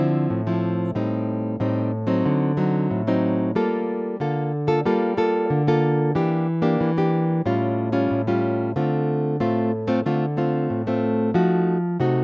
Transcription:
Already playing: D3 F3 C4 E4
0.30 A2
0.47 F3 C4 E4
0.95 A2 G3 C4 D#4
1.60 A2 G3 C4 D#4
2.07 F#3 C4 D#4
2.26 D3
2.57 F#3 C4 D#4
2.91 A2
3.07 F#3 C4 D#4
3.55 G3 A#3 F4 A4
4.20 D3 A#3 F4 A4
4.67 A#3 F4 A4
4.85 G3 A#3 F4 A4
5.17 A#3 F4 A4
5.50 D3
5.67 A#3 F4 A4
6.15 E3 A#3 D4 G4
6.62 A#3 D4 G4
6.81 E3
6.97 A#3 D4 G4
7.46 A2 G3 C#4 F4
7.92 G3 C#4 F4
8.11 A2
8.27 G3 C#4 F4
8.76 D3 A3 C4 F4
9.40 A2 A3 C4 F4
9.88 A3 C4 F4
10.06 D3 A3 C4 F4
10.37 A3 C4 F4
10.70 A2
10.87 A3 C4 F4
11.34 F3 A3 D#4 F#4
12.00 C3 A3 D#4 F#4

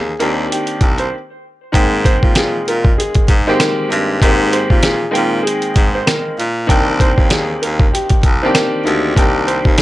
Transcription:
Already playing: D#2 G#4
0.19 D#2 D#3 A#3 C4 D4 G4 A#4, closed hi-hat
0.51 G4, closed hi-hat
0.67 closed hi-hat
0.81 C2, kick, closed hi-hat
0.98 C5, closed hi-hat
1.72 G#2 D#3 G#3 A#3 C4 G5, kick, closed hi-hat
2.05 C5, kick, closed hi-hat
2.23 A#2, kick
2.35 G#4, snare, closed hi-hat
2.68 A#2 A#4, closed hi-hat
2.85 kick
2.98 G#4, closed hi-hat
3.15 kick, closed hi-hat
3.28 G#2, kick, closed hi-hat
3.47 D#3 G#3 A#3 C4 G4 C5
3.60 A#4, snare, closed hi-hat
3.89 G2 D#3 G#3 A#3 C4 G4, closed hi-hat
4.22 G#2 D#3 G#3 A#3 C4 G4, kick, closed hi-hat
4.53 C5, closed hi-hat
4.70 A#2, kick
4.83 G#4, snare, closed hi-hat
5.11 D#3 G#3 A#3 C4 G5
5.15 A#2 A#4, closed hi-hat
5.43 G#4
5.47 closed hi-hat
5.62 closed hi-hat
5.76 G#2, kick, closed hi-hat
5.95 C5
6.07 A#4, snare, closed hi-hat
6.39 A#2, closed hi-hat
6.67 C2 D#3 A#3 C4 D4 G5, kick, closed hi-hat
7.00 C5, kick, closed hi-hat
7.18 D#2, kick
7.30 G#4, snare, closed hi-hat
7.62 D#2 A#4, closed hi-hat
7.80 kick
7.93 G4, closed hi-hat
8.09 kick, closed hi-hat
8.23 C2, kick, closed hi-hat
8.42 D#3 A#3 C4 D4 G4 C5
8.55 A#4, snare, closed hi-hat
8.84 D2 D#3 A#3 C4 D4 G4, closed hi-hat
9.16 C2 D#3 A#3 C4 D4 G4, kick, closed hi-hat
9.47 C5, closed hi-hat
9.65 D#2, kick
9.78 G#4, snare, closed hi-hat

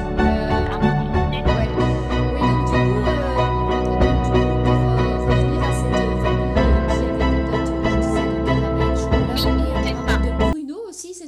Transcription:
Already playing: D1 D3 F#3 A3 D4 F#4 A4 D5
0.17 D2 D3 F#4 F#5 A5, taiko
0.49 D2 F#4 F#5 A5, taiko low-mid
0.81 D2 D3 A3 F#4 F#5 A5, taiko high
1.13 D2 F#4 F#5 A5, taiko low
1.45 B1 B2 D#3 F#3 B3 F#4 B4 D#5 B5, taiko
1.77 B1 B2 D#4 F#4 D#5 B5
2.09 B1 B2 F#4 D#5 B5
2.41 B1 B2 F#4 D#5 B5
2.72 B1 B2 B3 F#4 D#5 B5, taiko
3.05 B1 B2 F#4 D#5 B5
3.36 B1 B2 B3 F#4 D#5 B5
3.68 B1 B2 F#4 D#5 B5
4.00 B1 B2 B3 F#4 D#5 B5, taiko
4.32 B1 B2 D#4 F#4 D#5 B5
4.65 B1 B2 F#4 D#5 B5
4.96 B1 B2 F#4 D#5 B5
5.28 B1 B2 B3 F#4 D#5 B5, taiko
5.59 B1 B2 F#4 D#5 B5
5.91 B1 B2 B3 F#4 D#5 B5
6.24 B1 B2 F#4 D#5 B5
6.55 C2 C3 E3 A3 C4 E4 A4 C5 E5 B5, taiko
6.87 C2 C3 C4 A4 E5 B5
7.19 C2 C3 A4 E5 B5
7.51 C2 C3 A4 E5 B5
7.82 C2 C3 A3 A4 E5 B5, taiko
8.15 C2 C3 A4 E5 B5
8.47 C2 C3 E4 A4 E5 B5
8.79 C2 C3 A4 E5 B5
9.11 C2 C3 A3 A4 E5 B5, taiko
9.43 C2 C3 C4 A4 E5 B5
9.75 C2 C3 A4 E5 B5
10.06 C2 C3 A4 E5 B5
10.38 C2 C3 A3 A4 E5 B5, taiko

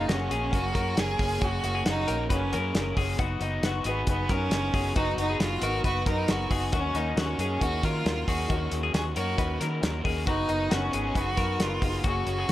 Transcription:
Already playing: A#3 C#4 D#4 F#4 G#4
0.08 F#1 F#3 A#3 C#4 F#4 G#4, snare, closed hi-hat
0.29 A#1 A#3 C#4 F#4 G#4, closed hi-hat
0.33 A#3
0.51 F#1 F#3 A#3 C#4 F#4 A#4, kick, closed hi-hat
0.55 G#4
0.72 F#2 A#3 C#4 F#4 G#4 A#4, kick, closed hi-hat
0.77 A#3
0.95 F#1 F#3 A#3 C#4 F#4 G#4, snare, closed hi-hat
0.99 G#4
1.18 F#1 A#3 C#4 F#4 G#4 A#4, kick, open hi-hat
1.40 F#1 F#3 A#3 C#4 F#4 G#4, kick, closed hi-hat
1.44 F#4
1.62 F#1 A#3 C#4 F#4 G#4, closed hi-hat
1.75 G#4
1.85 F#1 F#3 A#3 C#4 F#4 G#4 A#4, snare, closed hi-hat
1.89 D#4
2.07 A#1 A#3 C#4 F#4 G#4 A#4, closed hi-hat
2.29 F#1 F#3 A#3 C#4 F#4 G#4 B4, kick, closed hi-hat
2.52 F#2 A#3 C#4 F#4 G#4 A#4, closed hi-hat
2.74 F#1 F#3 A#3 C#4 F#4 G#4, snare, closed hi-hat
2.96 F#1 A#3 C#4 F#4 G#4, kick, open hi-hat
3.18 F#1 F#3 B3 D#4 F#4 B4, kick, closed hi-hat
3.40 F#1 B3 D#4 F#4 B4, closed hi-hat
3.63 F#1 F#3 B3 D#4 F#4 B4, snare, closed hi-hat
3.84 G#1 B3 D#4 F#4 G#4 B4, closed hi-hat
4.07 F#1 F#3 B3 D#4 F#4 B4, kick, closed hi-hat
4.29 F#2 B3 C#4 D#4 F#4 A#4 B4, kick, snare, closed hi-hat
4.51 F#1 F#3 B3 D#4 F#4 A#4, snare, closed hi-hat
4.73 F#1 B3 D#4 F#4 G#4 C#5, kick, open hi-hat
4.95 F#1 F#3 B3 D#4 F#4 B4, kick, closed hi-hat
5.17 F#1 B3 D#4 F#4 B4, closed hi-hat
5.30 G#4
5.40 F#1 F#3 B3 D#4 F4 F#4 G#4, snare, closed hi-hat
5.60 G#1 B3 D#4 F#4 A#4 B4, closed hi-hat
5.65 B3
5.84 F#1 F#3 B3 D#4 F#4 B4, kick, closed hi-hat
6.05 F#2 B3 D#4 F#4 A#4 B4, kick, snare, closed hi-hat
6.10 B3
6.27 F#1 F#3 B3 D#4 F#4 G#4, snare, closed hi-hat
6.49 F#1 B3 D#4 F#4 G#4 B4, kick, open hi-hat
6.53 B3
6.71 D#2 D#3 A#3 C#4 D#4 F#4 A#4, kick, closed hi-hat
6.75 C#4
6.94 D#2 C#4 D#4 F#4 A#4, closed hi-hat
6.98 A#3
7.15 D#2 D#3 A#3 C#4 D#4 F#4 A#4, snare, closed hi-hat
7.38 F#2 A#3 C#4 D#4 F#4 G#4 A#4, closed hi-hat
7.59 D#2 D#3 A#3 C#4 D#4 F#4 A#4, kick, closed hi-hat
7.63 F#4
7.82 D#3 C#4 D#4 F4 F#4 A#4 C#5, kick, snare, closed hi-hat
7.86 A#3
8.04 D#2 D#3 A#3 C#4 D#4 F#4 A#4, snare, closed hi-hat
8.27 D#2 A#3 C#4 D#4 F#4 G#4 A#4, kick, open hi-hat
8.49 D#2 D#3 A#3 C#4 D#4 F#4 A#4, kick, closed hi-hat
8.71 D#2 A#3 C#4 D#4 F#4 G#4, closed hi-hat
8.83 G#4
8.93 D#2 D#3 A#3 C#4 D#4 F#4 G#4 A#4, snare, closed hi-hat
9.15 F#2 C#4 D#4 F#4 A#4 C#5, closed hi-hat
9.19 A#3
9.37 D#2 D#3 A#3 C#4 D#4 F#4 A#4 B4, kick, closed hi-hat
9.60 D#3 A#3 C#4 D#4 F#4 A#4, snare, closed hi-hat
9.81 D#2 D#3 A#3 C#4 D#4 F#4 A#4, snare, closed hi-hat
10.04 D#2 A#3 C#4 D#4 F#4 G#4 A#4, kick, open hi-hat
10.25 F#1 F#3 B3 D#4 F#4 B4, kick, closed hi-hat
10.47 F#1 B3 D#4 F#4 A#4, closed hi-hat
10.69 F#1 F#3 B3 C#4 D#4 F#4 A#4, snare, closed hi-hat
10.92 G#1 B3 D#4 F#4 G#4, closed hi-hat
11.14 F#1 F#3 B3 D#4 F#4 B4, kick, closed hi-hat
11.18 F#4
11.36 F#2 B3 D#4 F#4 A#4 B4, kick, snare, closed hi-hat
11.58 F#1 F#3 B3 D#4 F4 F#4 B4, snare, closed hi-hat
11.80 F#1 B3 D#4 F#4 G#4 A#4, kick, open hi-hat
12.03 F#1 F#3 A#3 C#4 F#4 G#4, kick, closed hi-hat
12.07 F#4
12.25 F#1 A#3 C#4 F#4 G#4, closed hi-hat
12.38 G#4
12.47 F#1 F#3 A#3 C#4

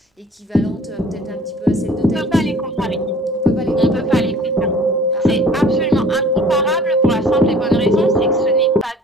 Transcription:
0.55 C5, kick
1.00 clap
1.67 kick
1.89 clap
2.04 kick
2.34 kick
2.79 clap
3.46 kick
3.68 clap
3.83 kick
3.91 clap
4.13 kick
4.58 clap
5.25 kick
5.47 clap
5.62 kick
5.92 kick
6.37 clap
7.04 kick
7.26 clap
7.41 kick
7.49 clap
7.71 C5, kick
7.86 cross-stick
7.94 cross-stick
8.16 clap
8.76 cross-stick

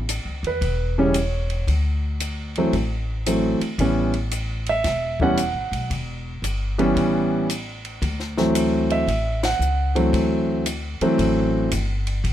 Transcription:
Already playing: A1
0.09 hi-hat pedal, ride
0.25 C#2
0.43 E2 B4, ride
0.61 E1, kick, ride
0.98 C#3 E3 G3 C#4 C#5
1.14 hi-hat pedal, ride
1.50 ride
1.67 D2, kick, ride
2.20 hi-hat pedal, ride
2.55 E3 F#3 A3 C4, ride
2.73 A1, kick, ride
3.26 E3 F#3 A3 C4, hi-hat pedal, ride
3.61 muted upright bass stroke, ride
3.78 A1 E3 G3 B3 C#4, kick, ride
4.13 ride
4.31 hi-hat pedal, ride
4.66 E5, ride
4.84 E1, kick, snare, ride
5.20 E3 G3 B3 C#4 F#5, kick
5.37 hi-hat pedal, ride
5.54 A1
5.72 B1, ride
5.90 E1, kick, ride
6.42 G1, hi-hat pedal, ride
6.78 E3 G3 B3 C#4, ride
6.96 A1, kick, ride
7.50 hi-hat pedal, ride
7.85 ride
8.02 D2, kick, ride
8.20 snare
8.37 E3 F#3 A3 C4, snare
8.55 hi-hat pedal, ride
8.90 E5, ride
9.07 A1, kick, ride
9.43 F#5, snare, ride
9.59 C#2, hi-hat pedal
9.95 E3 F#3 A3 C4, ride
10.13 D2, kick, ride
10.66 hi-hat pedal, ride
11.01 E3 F#3 A3 C4, muted upright bass stroke, ride
11.18 A1, kick, ride
11.71 G1, hi-hat pedal, ride
12.07 ride
12.24 A1, kick, ride

